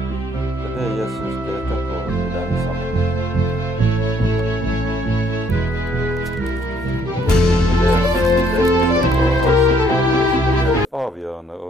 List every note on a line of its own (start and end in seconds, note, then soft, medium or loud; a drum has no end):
0.00 0.11 C2 medium
0.00 0.10 G3 soft
0.00 0.10 E4 soft
0.10 0.33 C4 soft
0.10 0.33 G4 soft
0.33 0.71 C2 soft
0.33 0.70 C3 soft
0.33 0.54 G3 soft
0.33 3.76 C4 soft
0.33 2.04 E4 soft
0.33 0.55 E4 soft
0.33 2.10 G4 soft
0.33 0.55 C5 soft
0.33 2.10 E5 soft
0.56 0.77 G3 soft
0.56 0.77 E4 soft
0.56 0.77 C5 soft
0.77 1.14 C2 soft
0.77 1.14 C3 soft
0.77 0.97 G3 soft
0.77 0.98 E4 soft
0.77 0.99 C5 soft
0.98 1.20 G3 soft
0.98 1.21 E4 soft
0.98 1.19 C5 soft
1.20 1.58 C2 soft
1.20 1.57 C3 soft
1.20 1.41 G3 soft
1.20 1.43 E4 soft
1.20 1.40 C5 soft
1.42 1.63 G3 soft
1.42 1.64 E4 soft
1.42 1.64 C5 soft
1.64 2.01 C2 soft
1.64 2.00 C3 soft
1.64 1.84 G3 soft
1.64 1.86 E4 soft
1.64 1.85 C5 soft
1.85 2.07 G3 soft
1.85 2.08 E4 soft
1.85 2.06 C5 soft
2.05 2.44 F1 medium
2.05 2.43 F2 medium
2.05 2.27 A3 soft
2.05 2.28 F4 soft
2.05 5.52 A4 medium
2.05 2.26 C5 soft
2.05 3.79 C5 soft
2.10 5.48 A4 medium
2.27 2.48 A3 soft
2.27 2.50 F4 soft
2.27 2.49 C5 soft
2.49 2.86 F1 medium
2.49 2.87 F2 soft
2.49 2.70 A3 soft
2.49 2.71 F4 soft
2.49 2.71 C5 soft
2.71 2.93 A3 soft
2.71 2.93 F4 soft
2.71 2.93 C5 soft
2.93 3.30 F1 medium
2.93 3.29 F2 medium
2.93 3.13 A3 soft
2.93 3.16 F4 soft
2.93 3.12 C5 medium
3.13 3.35 A3 soft
3.13 3.35 C5 soft
3.18 3.37 F4 soft
3.36 3.72 F1 medium
3.36 3.72 F2 medium
3.36 3.56 A3 soft
3.36 3.56 F4 soft
3.36 3.58 C5 soft
3.57 3.79 A3 soft
3.57 3.78 F4 soft
3.57 3.79 C5 soft
3.79 4.16 A1 medium
3.79 4.15 A2 medium
3.79 4.00 A3 medium
3.79 5.48 C#4 medium
3.79 4.00 E4 medium
3.79 4.00 C#5 medium
3.79 5.48 C#5 medium
4.01 4.21 A3 soft
4.01 4.21 E4 soft
4.01 4.22 C#5 soft
4.22 4.58 A1 medium
4.22 4.58 A2 medium
4.22 4.42 A3 soft
4.22 4.43 E4 soft
4.22 4.43 C#5 soft
4.43 4.63 A3 soft
4.43 4.62 E4 soft
4.43 4.63 C#5 soft
4.63 5.01 A1 medium
4.63 5.00 A2 medium
4.63 4.84 A3 medium
4.63 4.85 E4 soft
4.63 4.86 C#5 medium
4.86 5.06 A3 soft
4.86 5.05 E4 soft
4.86 5.08 C#5 soft
5.06 5.44 A1 medium
5.06 5.43 A2 medium
5.06 5.27 A3 soft
5.06 5.26 E4 soft
5.06 5.29 C#5 soft
5.27 5.50 A3 soft
5.27 5.49 E4 soft
5.27 5.51 C#5 soft
5.50 5.87 E1 medium
5.50 5.87 E2 medium
5.50 5.71 G#3 soft
5.50 6.35 B3 medium
5.50 5.72 E4 soft
5.50 6.35 G#4 medium
5.50 6.38 G#4 medium
5.50 5.72 B4 soft
5.50 6.42 B4 soft
5.72 5.94 G#3 soft
5.72 5.92 E4 soft
5.72 5.94 B4 soft
5.93 6.32 E1 medium
5.93 6.31 E2 soft
5.93 6.17 G#3 soft
5.93 6.16 E4 soft
5.93 6.16 B4 soft
6.17 6.39 G#3 soft
6.17 6.39 E4 soft
6.17 6.39 B4 soft
6.38 6.76 C2 soft
6.38 6.77 C2 soft
6.38 6.62 G3 soft
6.38 7.02 A#3 soft
6.38 6.58 E4 soft
6.38 7.03 E4 soft
6.38 7.05 E4 soft
6.38 6.61 A#4 soft
6.38 7.07 A#4 soft
6.48 6.55 C3 soft
6.56 6.62 C3 soft
6.56 6.82 E4 soft
6.62 6.70 C3 soft
6.62 6.83 G3 soft
6.62 6.83 A#4 soft
6.71 6.77 C3 soft
6.78 6.85 C3 soft
6.84 7.21 C2 soft
6.84 6.93 C3 soft
6.84 7.05 G3 soft
6.84 7.06 E4 soft
6.84 7.05 A#4 soft
6.94 6.99 C3 soft
7.00 7.07 C3 medium
7.06 7.16 C3 medium
7.06 7.28 G3 soft
7.06 7.29 E4 soft
7.06 7.10 G4 medium
7.06 7.11 G4 medium
7.06 7.17 G4 medium
7.06 7.28 A#4 soft
7.16 7.24 C3 medium
7.16 7.21 B4 medium
7.16 7.28 B4 medium
7.16 7.31 B4 medium
7.16 7.29 B4 medium
7.27 7.90 F2 loud
7.27 7.67 F2 medium
7.27 7.37 C4 medium
7.27 7.36 F4 medium
7.27 8.99 F4 medium
7.27 7.58 A4 loud
7.27 7.71 A4 medium
7.27 7.73 A4 medium
7.27 7.72 A4 medium
7.27 9.00 A5 medium
7.27 10.46 C6 medium
7.27 concert bass drum medium
7.27 crash medium
7.49 7.57 C4 medium
7.49 7.58 F4 medium
7.71 8.11 F2 medium
7.71 7.79 C4 medium
7.71 7.79 F4 medium
7.71 8.04 A4 loud
7.71 8.04 A4 medium
7.71 8.08 A4 medium
7.71 8.05 A4 medium
7.93 8.01 C4 medium
7.93 8.01 F4 medium
8.05 8.16 D5 medium
8.05 8.16 D5 loud
8.05 8.16 D5 medium
8.05 8.18 D5 medium
8.13 8.54 F2 medium
8.13 8.56 A3 medium
8.13 8.21 C4 medium
8.13 8.21 F4 medium
8.13 8.59 C5 medium
8.17 8.59 C5 medium
8.36 8.44 C4 medium
8.36 8.45 F4 medium
8.58 8.98 F2 medium
8.58 9.03 C4 medium
8.58 8.68 C4 medium
8.58 8.67 F4 medium
8.58 8.91 A4 loud
8.58 8.91 A4 medium
8.58 8.92 A4 medium
8.58 8.94 A4 medium
8.81 8.89 C4 medium
8.81 8.89 F4 medium
8.91 9.02 D5 medium
8.91 9.03 D5 medium
9.02 9.41 C2 loud
9.02 9.64 C3 loud
9.02 9.11 C4 medium
9.02 9.10 E4 medium
9.02 9.46 E4 medium
9.02 10.74 E4 medium
9.02 9.45 C5 medium
9.02 9.46 C5 loud
9.02 9.46 C5 medium
9.02 9.49 C5 medium
9.02 10.73 G5 medium
9.25 9.33 C4 medium
9.25 9.33 E4 medium
9.44 9.84 C2 medium
9.44 9.54 C4 medium
9.44 9.54 E4 medium
9.44 9.88 G4 medium
9.44 9.77 A#4 medium
9.44 9.78 A#4 loud
9.44 9.79 A#4 medium
9.44 9.78 A#4 loud
9.68 9.76 C4 medium
9.68 9.76 E4 medium
9.78 9.89 A4 medium
9.78 9.83 A4 medium
9.78 9.84 A4 medium
9.88 10.28 C2 medium
9.88 9.97 C4 medium
9.88 10.76 E4 medium
9.88 9.97 E4 medium
9.88 10.52 G4 loud
9.88 10.54 G4 loud
9.88 10.54 G4 medium
9.88 10.55 G4 medium
10.11 10.19 C4 medium
10.11 10.19 E4 medium
10.32 10.72 C2 medium
10.32 10.41 C4 medium
10.32 10.40 E4 medium
10.53 10.61 C4 medium
10.53 10.61 E4 medium
10.53 10.58 G4 medium
10.53 10.66 G4 medium
10.53 10.60 G4 medium
10.57 10.61 G4 medium
10.65 10.69 A#4 medium
10.65 10.76 A#4 medium
10.65 10.77 A#4 medium
10.69 10.78 A#4 medium
10.74 10.85 G#1 loud
10.74 10.82 C4 medium
10.74 10.82 D#4 medium
10.74 10.85 D#4 medium
10.74 10.85 F4 medium
10.74 10.85 G#4 loud
10.74 10.85 G#4 medium
10.74 10.85 G#5 medium
10.74 10.85 C6 medium